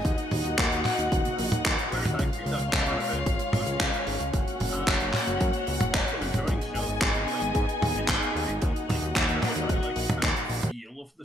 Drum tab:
HH |xxoxxxoxxxoxxxox|xxoxxxoxxxoxxxox|xxoxxxoxxxoxxxox|xxoxxxoxxxoxxxox|
CP |----x-x-----x---|----x-------x---|----x-x-----x---|----x-------x---|
T1 |--o---o----o---o|----------o-----|--o---o----o---o|----------o-----|
BD |o---o---o---o---|o---o---o---o---|o---o---o---o---|o---o---o---o---|

HH |xxoxxxoxxxoxxxox|
CP |----x-x-----x---|
T1 |--o---o----o---o|
BD |o---o---o---o---|